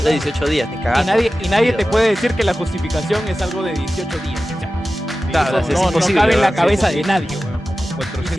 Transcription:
Already playing: ambient pad D3 G3 B3 E4, string section E4 D5 G5
0.10 acid bass E3, closed hi-hat
0.22 acid bass G2, clap
0.34 acid bass E2, closed hi-hat
0.46 acid bass D2, clap, open hi-hat
0.59 closed hi-hat
0.83 acid bass E2
0.95 acid bass E2, open hi-hat
1.07 closed hi-hat
1.19 acid bass E2, clap
1.32 acid bass E2, finger snap, closed hi-hat
1.44 acid bass D2, open hi-hat
1.56 acid bass E3, finger snap, closed hi-hat
1.68 acid bass G2
1.81 acid bass E2, closed hi-hat
1.93 acid bass D2, open hi-hat
2.05 closed hi-hat
2.17 clap
2.29 acid bass E2, closed hi-hat
2.41 acid bass E2, open hi-hat
2.54 closed hi-hat
2.66 acid bass E2
2.78 acid bass E2, closed hi-hat
2.90 acid bass D2, open hi-hat
3.02 acid bass E3, closed hi-hat
3.14 acid bass G2, clap
3.27 acid bass E2, finger snap, closed hi-hat
3.39 acid bass D2, open hi-hat
3.51 finger snap, closed hi-hat
3.76 acid bass E2, closed hi-hat
3.88 acid bass E2, open hi-hat
4.00 closed hi-hat
4.12 acid bass E2, clap
4.24 acid bass E2, closed hi-hat
4.36 acid bass D2, clap, open hi-hat
4.49 acid bass E3, closed hi-hat
4.61 acid bass G2
4.73 acid bass E2
4.85 acid bass D2, open hi-hat
4.98 closed hi-hat
5.09 clap
5.22 acid bass E2, finger snap, closed hi-hat
5.34 acid bass E2, open hi-hat
5.46 finger snap, closed hi-hat
5.58 acid bass E2
5.71 acid bass E2, closed hi-hat
5.83 acid bass D2, open hi-hat
5.95 acid bass E3, closed hi-hat
6.07 acid bass G2, clap
6.20 acid bass E2, closed hi-hat
6.32 acid bass D2, open hi-hat
6.44 closed hi-hat
6.68 acid bass E2, closed hi-hat
6.80 acid bass E2, open hi-hat
6.93 closed hi-hat
7.04 acid bass G3, clap
7.17 acid bass E2, finger snap, closed hi-hat
7.29 acid bass D3, open hi-hat
7.42 acid bass G2, finger snap, closed hi-hat
7.54 acid bass E2, ambient pad A3 G4
7.66 acid bass E2, closed hi-hat
7.78 acid bass D2, open hi-hat
7.90 acid bass E3, closed hi-hat
8.02 acid bass G2, clap
8.15 acid bass E2, closed hi-hat
8.26 acid bass D2, clap, open hi-hat

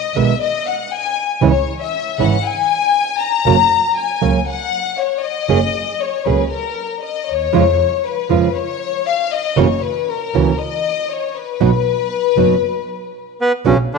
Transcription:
Already playing: violin section D#5
0.14 double bass B1, nylon-string guitar B2 D#3 G#3 B3, violin section E5
0.42 violin section D#5
0.67 violin section F#5
0.92 violin section G#5
1.41 double bass C#2, nylon-string guitar C#3 E3 G#3 C#4 E4, violin section C#5
1.82 violin section E5
2.18 double bass G#1, nylon-string guitar C#3 E3 G#3 C#4 E4, violin section F#5
2.46 violin section G#5
3.21 violin section A#5
3.45 double bass F#1, nylon-string guitar C#3 F#3 A#3 C#4 F#4
3.96 violin section G#5
4.21 double bass C#2, nylon-string guitar C#3 F#3 A#3 C#4 F#4
4.49 violin section F#5
4.98 violin section C#5
5.23 violin section D#5
5.49 double bass F#1, nylon-string guitar F#3 A#3 C#4 G#4
6.00 violin section C#5
6.26 double bass C#2, nylon-string guitar F#3 A#3 C#4 G#4, violin section B4
6.51 violin section A#4
7.03 violin section D#5
7.28 double bass D#2, violin section C#5
7.53 double bass F2, nylon-string guitar C#3 F3 G#3 C#4 F4
8.05 violin section B4
8.29 double bass F2, nylon-string guitar C#3 F3 G#3 C#4 F4
8.56 violin section C#5
9.06 violin section F5
9.32 violin section D#5
9.56 double bass F#1, nylon-string guitar C#3 E3 A#3 C#4 F#4, violin section C#5
9.84 violin section B4
10.10 violin section A#4
10.34 double bass C#2, nylon-string guitar C#3 E3 A#3 C#4 F#4
10.60 violin section D#5
11.11 violin section C#5
11.36 violin section B4
11.60 double bass B1, nylon-string guitar B2 F#3 B3 D#4 F#4
12.36 double bass F#1, nylon-string guitar B2 F#3 B3 D#4 F#4
13.41 bandoneon B3 B4
13.65 double bass B1, nylon-string guitar B2 F#3 B3 D4 F#4, bandoneon C#3 C#4
13.94 bandoneon D3 D4

